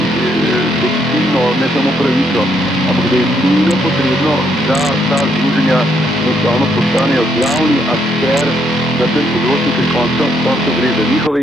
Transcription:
\new Staff \with { instrumentName = "Distorted electric guitar" } { \clef bass \time 6/8 \key e \major \tempo 4. = 53 <e gis b e'>8 <e gis b e'>8 <e gis b e'>8 <e gis b e'>8 <e gis b e'>4 | <fis, cis fis b cis'>8 <fis, cis fis b cis'>8 <fis, cis fis b cis'>8 <fis, cis fis b cis'>8 <fis, cis fis b cis'>4 | <gis, dis gis b dis'>8 <gis, dis gis b dis'>8 <gis, dis gis b dis'>8 <gis, dis gis b dis'>8 <gis, dis gis b dis'>4 | <e gis b e'>8 <e gis b e'>8 <e gis b e'>8 <e gis b e'>8 <e gis b e'>4 |
<e gis b e'>8 <e gis b e'>8 <e gis b e'>8 <e gis b e'>8 <e gis b e'>4 | }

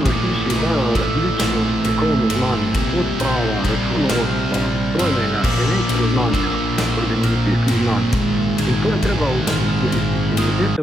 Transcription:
<<
  \new Staff \with { instrumentName = "Glockenspiel" } { \time 6/8 \key bes \lydian \tempo 4. = 45 d'''4 e'''4 e'''4 | r8 g'''4 f'''4 e'''8 | d'''4 e'''4 f'''4 | r8 aes'''4 f'''4 ees'''8 | }
  \new Staff \with { instrumentName = "Clean electric guitar" } { \clef bass \time 6/8 \key bes \lydian bes,8 e8 a8 c'8 a8 c'8 | bes,8 f8 g8 c'8 g8 c'8 | bes,8 d8 bes8 c'8 bes8 c'8 | bes,8 ees8 aes8 c'8 aes8 c'8 | }
  \new Staff \with { instrumentName = "Distorted electric guitar" } { \clef bass \time 6/8 \key bes \lydian <a, e a>8 <a, e a>8 <a, e a>8 <a, e a>4 <a, e a>8 | <c g c'>8 <c g c'>8 <c g c'>8 <c g c'>4 <c g c'>8 | <bes, f bes>8 <bes, f bes>8 <bes, f bes>8 <bes, f bes>4 <bes, f bes>8 | <aes, ees aes>8 <aes, ees aes>8 <aes, ees aes>8 <aes, ees aes>4 <aes, ees aes>8 | }
  \new Staff \with { instrumentName = "Fingered electric bass" } { \clef bass \time 6/8 \key bes \lydian bes,,8 bes,,8 bes,,8 bes,,8 bes,,8 g,,8 | bes,,8 bes,,8 bes,,8 bes,,8 bes,,8 g,,8 | bes,,8 bes,,8 bes,,8 bes,,8 bes,,8 g,,8 | bes,,8 bes,,8 bes,,8 bes,,8 bes,,8 aes,,8 | }
  \new DrumStaff \with { instrumentName = "Drums" } \drummode { \time 6/8 <bd cymr>8 cymr8 <bd cymr>8 <cymr sn>8 cymr8 cymr8 | <bd cymr>8 cymr8 <bd cymr>8 <cymr sn>8 cymr8 cymr8 | <cymc bd>8 cymr8 <bd cymr>8 <cymr sn>8 cymr8 cymr8 | <bd cymr>8 cymr8 <bd cymr>8 <cymr sn>8 cymr8 cymr8 | }
>>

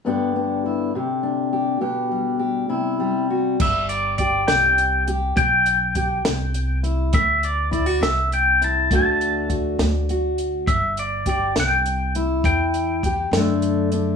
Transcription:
<<
  \new Staff \with { instrumentName = "Pedal steel guitar" } { \time 6/8 \key g \major \tempo 4. = 68 r2. | r2. | e''8 d''8 d''8 g''4 r8 | g''2~ g''8 r8 |
e''8 d''8 d''8 e''8 g''8 a''8 | a''4 r2 | e''8 d''8 d''8 g''4 r8 | g''4. r4. | }
  \new Staff \with { instrumentName = "Steel-string acoustic guitar" } { \time 6/8 \key g \major << { <d b d' g'>8 b8 e'8 g'8 d'8 g'8 | g'8 g8 g'8 e'8 g8 fis'8 | r4 g'8 r4 g'8 | r4 g'8 r4 e'8 |
r4 e'16 fis'16 r4 e'8 | <a d' fis'>4 fis'4 fis'4 | r4 g'8 r4 e'8~ | e'4 g'8 <d a d'>4 d'8 | } \\ { g,4. c4. | b,4. c4. | g,4 r8 c4 r8 | b,4 r8 c4 r8 |
d4 r8 c4 r8 | d4 r8 a4 r8 | g,4 r8 c4 r8 | e,4 r8 fis,4 r8 | } >> }
  \new Staff \with { instrumentName = "Upright bass" } { \clef bass \time 6/8 \key g \major r2. | r2. | g,,4. c,4. | b,,4. c,4. |
d,4. c,4. | d,4. d,4. | g,,4. c,4. | e,4. fis,4. | }
  \new DrumStaff \with { instrumentName = "Drums" } \drummode { \time 6/8 r4. r4. | r4. r4. | <cymc bd>8 hh8 <hh bd>8 <hh sn>8 hh8 hh8 | <hh bd>8 hh8 <hh bd>8 <hh sn>8 hh8 hh8 |
<hh bd>8 hh8 <hh bd>8 <hh sn>8 hh8 hh8 | <hh bd>8 hh8 <hh bd>8 <hh sn>8 hh8 hh8 | <hh bd>8 hh8 <hh bd>8 <hh sn>8 hh8 hh8 | <hh bd>8 hh8 <hh bd>8 <hh sn>8 hh8 hh8 | }
>>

